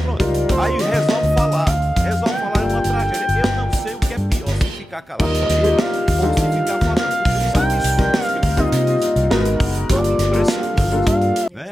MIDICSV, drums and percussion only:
0, 0, Header, 1, 2, 480
1, 0, Start_track
1, 0, Key_signature, -2, "minor"
1, 0, Tempo, 587659
1, 403, Time_signature, 4, 2, 24, 8
1, 9375, End_track
2, 0, Start_track
2, 0, Title_t, "Drums"
2, 162, Note_on_c, 9, 36, 85
2, 163, Note_on_c, 9, 42, 81
2, 243, Note_off_c, 9, 36, 0
2, 245, Note_off_c, 9, 42, 0
2, 281, Note_on_c, 9, 42, 45
2, 363, Note_off_c, 9, 42, 0
2, 402, Note_on_c, 9, 42, 68
2, 403, Note_on_c, 9, 36, 89
2, 484, Note_off_c, 9, 42, 0
2, 485, Note_off_c, 9, 36, 0
2, 525, Note_on_c, 9, 42, 33
2, 607, Note_off_c, 9, 42, 0
2, 647, Note_on_c, 9, 42, 70
2, 650, Note_on_c, 9, 38, 29
2, 728, Note_off_c, 9, 42, 0
2, 732, Note_off_c, 9, 38, 0
2, 766, Note_on_c, 9, 42, 43
2, 769, Note_on_c, 9, 38, 26
2, 847, Note_off_c, 9, 42, 0
2, 851, Note_off_c, 9, 38, 0
2, 887, Note_on_c, 9, 38, 94
2, 968, Note_off_c, 9, 38, 0
2, 1007, Note_on_c, 9, 42, 34
2, 1089, Note_off_c, 9, 42, 0
2, 1121, Note_on_c, 9, 42, 62
2, 1124, Note_on_c, 9, 36, 77
2, 1203, Note_off_c, 9, 42, 0
2, 1205, Note_off_c, 9, 36, 0
2, 1239, Note_on_c, 9, 42, 45
2, 1321, Note_off_c, 9, 42, 0
2, 1362, Note_on_c, 9, 36, 91
2, 1366, Note_on_c, 9, 42, 79
2, 1444, Note_off_c, 9, 36, 0
2, 1447, Note_off_c, 9, 42, 0
2, 1487, Note_on_c, 9, 42, 26
2, 1569, Note_off_c, 9, 42, 0
2, 1605, Note_on_c, 9, 36, 84
2, 1606, Note_on_c, 9, 42, 74
2, 1686, Note_off_c, 9, 36, 0
2, 1687, Note_off_c, 9, 42, 0
2, 1724, Note_on_c, 9, 42, 38
2, 1805, Note_off_c, 9, 42, 0
2, 1846, Note_on_c, 9, 38, 91
2, 1928, Note_off_c, 9, 38, 0
2, 2083, Note_on_c, 9, 36, 102
2, 2084, Note_on_c, 9, 42, 83
2, 2165, Note_off_c, 9, 36, 0
2, 2166, Note_off_c, 9, 42, 0
2, 2201, Note_on_c, 9, 42, 44
2, 2283, Note_off_c, 9, 42, 0
2, 2322, Note_on_c, 9, 42, 68
2, 2404, Note_off_c, 9, 42, 0
2, 2445, Note_on_c, 9, 42, 34
2, 2526, Note_off_c, 9, 42, 0
2, 2565, Note_on_c, 9, 42, 79
2, 2646, Note_off_c, 9, 42, 0
2, 2685, Note_on_c, 9, 42, 41
2, 2767, Note_off_c, 9, 42, 0
2, 2809, Note_on_c, 9, 38, 99
2, 2891, Note_off_c, 9, 38, 0
2, 3045, Note_on_c, 9, 42, 63
2, 3046, Note_on_c, 9, 36, 73
2, 3127, Note_off_c, 9, 42, 0
2, 3128, Note_off_c, 9, 36, 0
2, 3164, Note_on_c, 9, 42, 44
2, 3246, Note_off_c, 9, 42, 0
2, 3284, Note_on_c, 9, 36, 89
2, 3287, Note_on_c, 9, 42, 83
2, 3366, Note_off_c, 9, 36, 0
2, 3369, Note_off_c, 9, 42, 0
2, 3409, Note_on_c, 9, 42, 27
2, 3491, Note_off_c, 9, 42, 0
2, 3525, Note_on_c, 9, 36, 76
2, 3527, Note_on_c, 9, 42, 70
2, 3607, Note_off_c, 9, 36, 0
2, 3609, Note_off_c, 9, 42, 0
2, 3647, Note_on_c, 9, 42, 41
2, 3651, Note_on_c, 9, 38, 30
2, 3729, Note_off_c, 9, 42, 0
2, 3733, Note_off_c, 9, 38, 0
2, 3765, Note_on_c, 9, 36, 90
2, 3767, Note_on_c, 9, 49, 70
2, 3847, Note_off_c, 9, 36, 0
2, 3848, Note_off_c, 9, 49, 0
2, 4245, Note_on_c, 9, 36, 99
2, 4246, Note_on_c, 9, 49, 84
2, 4327, Note_off_c, 9, 36, 0
2, 4328, Note_off_c, 9, 49, 0
2, 4367, Note_on_c, 9, 42, 58
2, 4449, Note_off_c, 9, 42, 0
2, 4489, Note_on_c, 9, 42, 75
2, 4492, Note_on_c, 9, 38, 34
2, 4570, Note_off_c, 9, 42, 0
2, 4574, Note_off_c, 9, 38, 0
2, 4608, Note_on_c, 9, 42, 38
2, 4690, Note_off_c, 9, 42, 0
2, 4726, Note_on_c, 9, 38, 101
2, 4807, Note_off_c, 9, 38, 0
2, 4848, Note_on_c, 9, 42, 43
2, 4930, Note_off_c, 9, 42, 0
2, 4964, Note_on_c, 9, 46, 61
2, 4966, Note_on_c, 9, 36, 80
2, 5046, Note_off_c, 9, 46, 0
2, 5047, Note_off_c, 9, 36, 0
2, 5081, Note_on_c, 9, 42, 51
2, 5163, Note_off_c, 9, 42, 0
2, 5203, Note_on_c, 9, 36, 84
2, 5205, Note_on_c, 9, 42, 91
2, 5285, Note_off_c, 9, 36, 0
2, 5287, Note_off_c, 9, 42, 0
2, 5325, Note_on_c, 9, 42, 37
2, 5407, Note_off_c, 9, 42, 0
2, 5445, Note_on_c, 9, 42, 68
2, 5527, Note_off_c, 9, 42, 0
2, 5564, Note_on_c, 9, 42, 37
2, 5565, Note_on_c, 9, 36, 70
2, 5568, Note_on_c, 9, 38, 32
2, 5645, Note_off_c, 9, 42, 0
2, 5647, Note_off_c, 9, 36, 0
2, 5650, Note_off_c, 9, 38, 0
2, 5690, Note_on_c, 9, 38, 93
2, 5772, Note_off_c, 9, 38, 0
2, 5806, Note_on_c, 9, 42, 54
2, 5888, Note_off_c, 9, 42, 0
2, 5924, Note_on_c, 9, 36, 89
2, 5927, Note_on_c, 9, 46, 82
2, 6006, Note_off_c, 9, 36, 0
2, 6009, Note_off_c, 9, 46, 0
2, 6046, Note_on_c, 9, 42, 44
2, 6052, Note_on_c, 9, 38, 35
2, 6128, Note_off_c, 9, 42, 0
2, 6133, Note_off_c, 9, 38, 0
2, 6165, Note_on_c, 9, 36, 86
2, 6167, Note_on_c, 9, 42, 74
2, 6247, Note_off_c, 9, 36, 0
2, 6248, Note_off_c, 9, 42, 0
2, 6288, Note_on_c, 9, 42, 56
2, 6370, Note_off_c, 9, 42, 0
2, 6406, Note_on_c, 9, 42, 84
2, 6488, Note_off_c, 9, 42, 0
2, 6524, Note_on_c, 9, 36, 85
2, 6525, Note_on_c, 9, 42, 44
2, 6529, Note_on_c, 9, 38, 32
2, 6606, Note_off_c, 9, 36, 0
2, 6607, Note_off_c, 9, 42, 0
2, 6610, Note_off_c, 9, 38, 0
2, 6647, Note_on_c, 9, 38, 108
2, 6728, Note_off_c, 9, 38, 0
2, 6767, Note_on_c, 9, 42, 43
2, 6849, Note_off_c, 9, 42, 0
2, 6883, Note_on_c, 9, 46, 69
2, 6885, Note_on_c, 9, 36, 82
2, 6964, Note_off_c, 9, 46, 0
2, 6967, Note_off_c, 9, 36, 0
2, 7002, Note_on_c, 9, 42, 46
2, 7003, Note_on_c, 9, 36, 68
2, 7084, Note_off_c, 9, 42, 0
2, 7085, Note_off_c, 9, 36, 0
2, 7126, Note_on_c, 9, 42, 85
2, 7207, Note_off_c, 9, 42, 0
2, 7246, Note_on_c, 9, 42, 35
2, 7328, Note_off_c, 9, 42, 0
2, 7365, Note_on_c, 9, 42, 71
2, 7446, Note_off_c, 9, 42, 0
2, 7484, Note_on_c, 9, 42, 40
2, 7566, Note_off_c, 9, 42, 0
2, 7606, Note_on_c, 9, 38, 100
2, 7688, Note_off_c, 9, 38, 0
2, 7722, Note_on_c, 9, 42, 49
2, 7804, Note_off_c, 9, 42, 0
2, 7842, Note_on_c, 9, 36, 96
2, 7845, Note_on_c, 9, 46, 82
2, 7924, Note_off_c, 9, 36, 0
2, 7927, Note_off_c, 9, 46, 0
2, 7962, Note_on_c, 9, 42, 47
2, 8043, Note_off_c, 9, 42, 0
2, 8082, Note_on_c, 9, 42, 84
2, 8083, Note_on_c, 9, 36, 93
2, 8163, Note_off_c, 9, 42, 0
2, 8164, Note_off_c, 9, 36, 0
2, 8203, Note_on_c, 9, 42, 53
2, 8285, Note_off_c, 9, 42, 0
2, 8324, Note_on_c, 9, 42, 73
2, 8328, Note_on_c, 9, 38, 31
2, 8406, Note_off_c, 9, 42, 0
2, 8409, Note_off_c, 9, 38, 0
2, 8443, Note_on_c, 9, 42, 42
2, 8524, Note_off_c, 9, 42, 0
2, 8562, Note_on_c, 9, 38, 105
2, 8643, Note_off_c, 9, 38, 0
2, 8683, Note_on_c, 9, 42, 42
2, 8765, Note_off_c, 9, 42, 0
2, 8799, Note_on_c, 9, 46, 58
2, 8802, Note_on_c, 9, 36, 80
2, 8881, Note_off_c, 9, 46, 0
2, 8884, Note_off_c, 9, 36, 0
2, 8917, Note_on_c, 9, 42, 43
2, 8998, Note_off_c, 9, 42, 0
2, 9039, Note_on_c, 9, 36, 93
2, 9039, Note_on_c, 9, 42, 86
2, 9121, Note_off_c, 9, 36, 0
2, 9121, Note_off_c, 9, 42, 0
2, 9161, Note_on_c, 9, 42, 37
2, 9243, Note_off_c, 9, 42, 0
2, 9279, Note_on_c, 9, 42, 74
2, 9361, Note_off_c, 9, 42, 0
2, 9375, End_track
0, 0, End_of_file